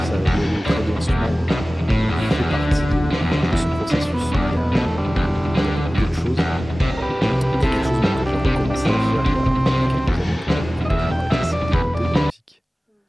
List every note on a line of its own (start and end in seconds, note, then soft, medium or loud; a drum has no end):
0.06 0.16 E1 medium
0.06 0.13 E2 medium
0.15 0.24 E2 medium
0.19 0.27 E1 medium
0.25 0.36 E1 loud
0.25 0.35 E2 loud
0.25 kick loud
0.25 crash loud
0.37 0.47 E1 medium
0.37 0.43 E2 medium
0.44 0.56 E1 medium
0.44 0.55 E2 medium
0.56 muted overdriven electric guitar stroke medium
0.56 muted picked electric bass stroke soft
0.66 0.76 D2 loud
0.66 0.76 D3 loud
0.66 snare loud
0.66 open hi-hat medium
0.77 0.96 E1 medium
0.77 0.93 E2 medium
0.97 1.07 E1 medium
0.97 1.06 E2 medium
1.07 1.27 E1 loud
1.07 1.26 E2 loud
1.07 kick loud
1.07 open hi-hat medium
1.28 1.47 E1 medium
1.28 1.44 E2 medium
1.49 1.58 B1 loud
1.49 1.58 B2 loud
1.49 snare loud
1.49 open hi-hat medium
1.59 1.78 E1 medium
1.59 1.75 E2 medium
1.80 1.89 E1 medium
1.80 1.90 E2 medium
1.89 2.08 A1 loud
1.89 2.09 A2 loud
1.89 kick loud
1.89 open hi-hat medium
2.08 2.18 E1 medium
2.08 2.19 E2 loud
2.18 2.28 A1 medium
2.18 2.29 A2 loud
2.30 2.39 D2 loud
2.30 2.40 D3 loud
2.30 snare loud
2.30 open hi-hat medium
2.40 2.49 E1 loud
2.40 2.49 E2 loud
2.50 3.07 D2 loud
2.50 3.10 D3 loud
2.71 kick loud
2.71 open hi-hat medium
2.92 kick medium
3.10 3.20 D2 loud
3.10 3.21 D3 loud
3.10 snare medium
3.21 3.30 E1 loud
3.21 3.31 E2 loud
3.31 3.41 D2 medium
3.31 3.41 D3 loud
3.31 snare medium
3.41 3.51 E1 loud
3.41 3.51 E2 loud
3.41 snare loud
3.52 3.59 E1 medium
3.52 3.61 E2 loud
3.52 3.91 E4 medium
3.52 kick loud
3.52 open hi-hat medium
3.60 3.71 E1 medium
3.60 3.71 E2 medium
3.71 3.81 E1 medium
3.71 3.80 E2 medium
3.81 muted overdriven electric guitar stroke medium
3.81 muted picked electric bass stroke soft
3.91 4.00 D2 medium
3.91 4.02 D3 loud
3.91 4.12 D4 medium
3.91 snare loud
3.91 open hi-hat medium
4.01 4.21 E1 medium
4.01 4.19 E2 medium
4.14 4.33 B3 medium
4.22 4.32 E1 medium
4.22 4.31 E2 medium
4.32 4.52 E1 loud
4.32 4.51 E2 loud
4.32 4.35 C#4 medium
4.32 kick loud
4.32 open hi-hat medium
4.37 4.55 D4 medium
4.52 4.72 E1 medium
4.52 4.70 E2 medium
4.57 4.75 B3 medium
4.73 4.83 B1 loud
4.73 4.83 B2 loud
4.73 snare loud
4.73 open hi-hat medium
4.78 4.96 A3 medium
4.83 5.03 E1 medium
4.83 5.01 E2 medium
4.97 5.74 D3 medium
4.97 5.76 G3 medium
5.05 5.14 E1 medium
5.05 5.15 E2 medium
5.16 5.23 E1 loud
5.16 5.25 E2 loud
5.16 kick loud
5.16 open hi-hat medium
5.24 5.33 E1 medium
5.24 5.35 E2 medium
5.34 5.43 E1 medium
5.34 5.45 E2 medium
5.43 5.54 E1 medium
5.43 5.56 E2 medium
5.55 5.84 D2 medium
5.55 5.86 D3 loud
5.55 snare loud
5.55 open hi-hat medium
5.86 5.96 E1 medium
5.86 5.95 E2 medium
5.95 6.04 G1 loud
5.95 6.06 G2 loud
5.95 kick loud
5.95 open hi-hat medium
6.04 6.15 E1 medium
6.04 6.16 E2 medium
6.15 6.26 E1 medium
6.15 6.25 E2 medium
6.26 6.36 E1 medium
6.26 6.36 E2 medium
6.37 6.57 E1 loud
6.37 6.57 E2 loud
6.37 snare loud
6.37 open hi-hat medium
6.58 6.68 E1 medium
6.58 6.69 E2 medium
6.68 6.78 E1 medium
6.68 6.80 E2 medium
6.80 6.89 C2 loud
6.80 6.90 C3 loud
6.80 kick loud
6.80 crash loud
6.90 6.99 C2 medium
6.90 7.01 C3 medium
6.97 7.10 C2 medium
6.97 7.00 A#4 medium
7.02 7.10 C3 medium
7.02 7.20 G4 medium
7.02 7.21 B4 medium
7.11 muted picked electric bass stroke soft
7.11 muted overdriven electric guitar stroke medium
7.21 7.30 A1 loud
7.21 7.31 A2 loud
7.21 7.40 G4 medium
7.21 7.41 B4 medium
7.21 snare loud
7.21 open hi-hat medium
7.31 7.50 C2 medium
7.31 7.49 C3 medium
7.43 7.61 G4 medium
7.43 7.62 B4 medium
7.53 7.61 C2 medium
7.53 7.62 C3 medium
7.63 7.81 C2 loud
7.63 7.82 C3 loud
7.63 7.82 E4 medium
7.63 7.83 A4 medium
7.63 kick loud
7.63 open hi-hat medium
7.84 8.02 C2 medium
7.84 7.99 C3 medium
7.84 8.02 E4 medium
7.84 8.03 A4 medium
8.03 8.13 G2 loud
8.03 8.12 G3 loud
8.03 8.22 E4 medium
8.03 8.23 A4 medium
8.03 snare loud
8.03 open hi-hat medium
8.13 8.32 C2 medium
8.13 8.29 C3 medium
8.26 8.44 D4 medium
8.26 8.44 G4 medium
8.33 8.43 C2 medium
8.33 8.44 C3 medium
8.44 8.54 C2 loud
8.44 8.54 C3 loud
8.44 8.64 D4 medium
8.44 8.65 G4 medium
8.44 kick loud
8.44 open hi-hat medium
8.56 8.64 C2 medium
8.56 8.64 C3 medium
8.65 8.74 C2 medium
8.65 8.73 C3 medium
8.70 8.86 D4 medium
8.70 8.87 G4 medium
8.74 8.84 C2 medium
8.74 8.85 C3 medium
8.85 9.14 A1 medium
8.85 9.15 A2 loud
8.85 10.07 C4 loud
8.85 snare loud
8.85 open hi-hat medium
9.16 9.25 C2 medium
9.16 9.25 C3 medium
9.25 9.36 D2 medium
9.25 9.35 D3 loud
9.25 kick loud
9.25 open hi-hat medium
9.36 9.46 C2 medium
9.36 9.45 C3 medium
9.46 9.54 C2 medium
9.46 9.55 C3 medium
9.46 kick medium
9.55 9.65 C2 medium
9.55 9.66 C3 medium
9.65 9.85 C2 loud
9.65 9.86 C3 loud
9.65 snare loud
9.65 open hi-hat medium
9.85 9.95 C2 medium
9.85 9.96 C3 medium
9.96 10.06 C2 medium
9.96 10.08 C3 medium
10.07 10.15 E1 loud
10.07 10.17 E2 loud
10.07 kick loud
10.07 crash loud
10.15 10.25 E1 medium
10.15 10.27 E2 medium
10.26 10.36 E1 medium
10.26 10.38 E2 medium
10.37 muted picked electric bass stroke soft
10.37 muted overdriven electric guitar stroke medium
10.47 10.57 D2 medium
10.47 10.59 D3 loud
10.47 snare loud
10.47 open hi-hat medium
10.57 10.78 E1 medium
10.57 10.76 E2 medium
10.78 10.89 E1 medium
10.78 10.89 E2 medium
10.85 10.88 D#5 medium
10.89 11.09 E1 loud
10.89 11.09 E2 loud
10.89 11.10 E5 loud
10.89 kick loud
10.89 open hi-hat medium
11.10 11.30 E1 medium
11.10 11.27 E2 medium
11.10 11.31 G5 medium
11.30 11.41 B1 loud
11.30 11.41 B2 loud
11.30 11.51 E5 loud
11.30 snare loud
11.30 open hi-hat medium
11.42 11.61 E1 medium
11.42 11.59 E2 medium
11.53 11.73 D5 loud
11.62 11.72 E1 medium
11.62 11.70 E2 medium
11.72 11.82 E1 loud
11.72 11.82 E2 loud
11.72 11.94 B4 medium
11.72 kick loud
11.72 open hi-hat medium
11.83 11.93 E1 medium
11.83 11.93 E2 medium
11.94 12.03 E1 medium
11.94 12.04 E2 medium
11.94 12.14 D5 medium
12.03 12.13 E1 medium
12.03 12.15 E2 medium
12.13 12.30 D2 loud
12.13 12.30 D3 loud
12.13 12.30 B4 loud
12.13 snare loud
12.13 open hi-hat medium